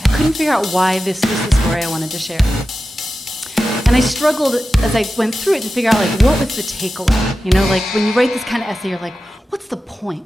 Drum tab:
CC |----------------|----------------|----------------|---x------------|
HH |o-o-o-o-o-o-o-o-|o-o-o-o-o-o-o-o-|o-o-o-o-o-o-o-o-|----------------|
SD |--------o-------|--------o-------|--------o-------|o---------------|
BD |o---------o-----|o---------o-----|o---------o-----|o--o------------|